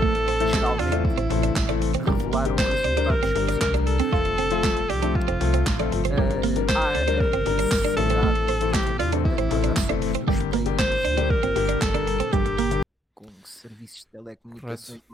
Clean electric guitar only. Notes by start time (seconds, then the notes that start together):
0.02 A3
0.15 muted clean electric guitar stroke
0.28 C4
0.54 muted clean electric guitar stroke
0.79 D4
0.92 D4
1.18 C4
1.31 muted clean electric guitar stroke
1.43 D4
1.69 D4
1.82 muted clean electric guitar stroke
1.95 C4
2.07 G3
2.20 muted clean electric guitar stroke
2.33 A#3
2.59 muted clean electric guitar stroke
2.84 D4
2.97 D4
3.23 C4
3.36 muted clean electric guitar stroke
3.48 D4
3.74 D4
3.87 muted clean electric guitar stroke
4.00 C4
4.13 F4
4.26 muted clean electric guitar stroke
4.38 C4
4.64 muted clean electric guitar stroke
4.90 D4
5.03 D4
5.28 C4
5.41 muted clean electric guitar stroke
5.54 C4
5.80 D4
5.92 muted clean electric guitar stroke
6.05 C4
6.18 G3
6.31 muted clean electric guitar stroke
6.43 A#3
6.69 muted clean electric guitar stroke
6.95 D4
7.08 D4
7.33 C4
7.46 muted clean electric guitar stroke
7.59 D4
7.85 D4
7.98 muted clean electric guitar stroke
8.10 C4
8.23 A3
8.36 muted clean electric guitar stroke
8.49 C4
8.74 muted clean electric guitar stroke
9.00 D4
9.13 D4
9.38 C4
9.51 muted clean electric guitar stroke
9.64 D4
9.89 D4
10.02 muted clean electric guitar stroke
10.15 C4
10.28 G3
10.41 muted clean electric guitar stroke
10.53 A#3
10.79 muted clean electric guitar stroke
11.05 D4
11.17 D4
11.43 C4
11.56 muted clean electric guitar stroke
11.69 D4
11.94 D4
12.07 muted clean electric guitar stroke
12.20 C4
12.33 G3
12.46 muted clean electric guitar stroke
12.59 A#3